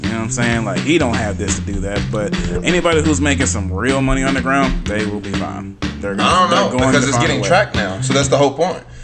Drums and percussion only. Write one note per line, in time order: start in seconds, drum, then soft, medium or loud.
0.04 kick medium
0.04 snare medium
0.41 snare medium
0.52 kick medium
0.76 snare medium
1.00 kick medium
1.12 snare medium
1.48 kick medium
1.48 snare medium
1.96 kick medium
1.96 snare medium
2.32 snare medium
2.44 kick medium
2.68 snare medium
2.81 snare soft
2.92 kick medium
3.04 snare medium
3.29 snare soft
3.40 kick medium
3.40 snare medium
3.89 kick medium
3.89 snare medium
4.27 snare medium
4.38 kick loud
4.62 snare medium
4.86 kick medium
4.98 snare medium
5.23 snare soft
5.34 kick medium
5.34 snare medium
5.82 kick medium
5.82 snare medium
6.19 snare medium
6.31 kick medium
6.31 snare soft
6.55 snare medium
6.79 kick medium
6.92 snare medium
7.15 snare soft
7.26 kick loud
7.26 snare medium
7.74 kick medium
7.74 snare medium
8.10 snare medium
8.22 kick medium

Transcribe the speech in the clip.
You know what I'm saying? Like he don't have this to do that. But anybody who's making some real money underground, they will be fine. They're gonna. I don't they're know going because it's getting tracked now. So that's the whole point.